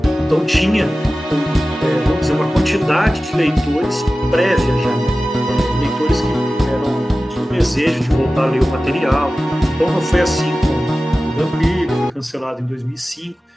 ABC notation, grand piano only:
X:1
M:4/4
L:1/16
Q:"Swing 16ths" 1/4=119
K:Ebm
V:1 name="Grand piano"
[E,EGd]3 z [E,EGd]6 z6 | [E,EGd]3 z [E,EGd]6 z4 [=B,,=B,^D^G]2- | [=B,,=B,^D^G]2 z2 [B,,B,DG]6 z6 | [=B,,=B,^D^G]3 z [B,,B,DG]6 z6 |
[E,B,DG]3 z [E,B,DFG]6 z6 | [E,B,DG]3 z [E,B,DE]6 z4 [=B,,=B,^D^G]2 |]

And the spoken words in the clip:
Então tinha, um, é, vamos dizer, uma quantidade de leitores prévia já, né? É, leitores que eram que tinham o desejo de voltar a ler o material. Então foi assim com o Dampir, que foi cancelado em 2005.